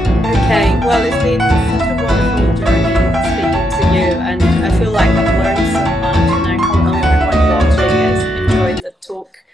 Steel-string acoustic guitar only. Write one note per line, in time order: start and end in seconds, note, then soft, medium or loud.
0.05 0.61 A2 loud
0.33 0.51 E3 medium
0.33 0.52 A3 loud
0.33 0.52 C#4 medium
0.33 0.51 E4 loud
0.53 0.64 C#4 soft
0.53 0.62 E4 medium
0.63 1.19 E2 loud
0.92 1.10 E3 medium
0.92 1.10 A3 loud
0.92 1.10 C#4 loud
0.92 1.08 E4 loud
1.10 1.21 C#4 soft
1.10 1.20 E4 medium
1.20 1.76 A2 loud
1.49 1.67 E3 medium
1.49 1.68 A3 medium
1.49 1.68 C#4 medium
1.49 1.67 E4 medium
1.68 1.79 C#4 medium
1.68 1.78 E4 medium
1.79 2.35 E2 medium
2.08 2.26 E3 medium
2.08 2.26 G#3 medium
2.08 2.26 B3 loud
2.08 2.25 E4 loud
2.26 2.38 B3 soft
2.26 2.36 E4 medium
2.37 2.93 A2 loud
2.66 2.84 E3 medium
2.66 2.84 A3 medium
2.66 2.84 C#4 medium
2.66 2.84 E4 medium
2.85 2.96 C#4 medium
2.85 2.95 E4 medium
2.96 3.51 E2 medium
3.23 3.42 E3 medium
3.23 3.42 A3 medium
3.23 3.42 C#4 loud
3.23 3.41 E4 loud
3.42 3.53 C#4 soft
3.42 3.52 E4 medium
3.52 4.09 A2 loud
3.82 4.00 E3 medium
3.82 4.00 A3 medium
3.82 4.00 C#4 medium
3.82 3.99 E4 medium
4.00 4.11 C#4 medium
4.00 4.11 E4 medium
4.11 4.67 E2 medium
4.40 4.58 E3 loud
4.40 4.58 A3 loud
4.40 4.58 C#4 medium
4.40 4.58 E4 loud
4.59 4.70 C#4 soft
4.59 4.69 E4 medium
4.70 5.26 A2 medium
4.98 5.16 E3 medium
4.98 5.16 A3 medium
4.98 5.17 C#4 loud
4.98 5.16 E4 loud
5.17 5.28 C#4 medium
5.17 5.27 E4 medium
5.28 5.84 E2 medium
5.56 5.74 E3 medium
5.56 5.74 A3 loud
5.56 5.75 C#4 loud
5.56 5.73 E4 loud
5.74 5.86 C#4 soft
5.74 5.85 E4 medium
5.85 6.42 A2 medium
6.13 6.32 E3 medium
6.13 6.32 A3 medium
6.13 6.33 C#4 loud
6.13 6.31 E4 loud
6.33 6.44 C#4 medium
6.33 6.43 E4 medium
6.44 6.72 B2 medium
6.74 7.01 C#3 loud
7.03 7.31 D3 loud
7.32 7.60 D3 medium
7.32 7.60 A3 medium
7.32 7.60 D4 loud
7.32 7.60 F#4 medium
7.61 8.17 A2 loud
7.88 8.07 D3 loud
7.88 8.07 A3 loud
7.88 8.07 D4 loud
7.88 8.07 F#4 loud
8.08 8.18 F#4 medium
8.20 8.47 D3 medium
8.48 8.66 D3 medium
8.48 8.66 A3 medium
8.48 8.66 D4 medium
8.48 8.65 F#4 loud
8.66 8.77 D4 medium
8.66 8.76 F#4 medium
8.77 8.80 A2 loud